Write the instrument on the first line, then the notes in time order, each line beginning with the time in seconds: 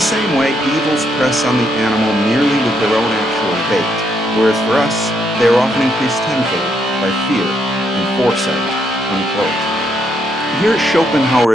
distorted electric guitar
Already playing: D2 A2 D3
0.59 D2 A2 D3
2.41 D2 A2 D3
2.79 D2 A2 D3
3.52 A2 E3 A3
5.35 A2 E3 A3
5.71 A2 E3 A3
6.44 C3 G3 C4
8.29 C3 G3 C4
8.66 C3 G3 C4
9.39 D2 A2 D3
11.22 D2 A2 D3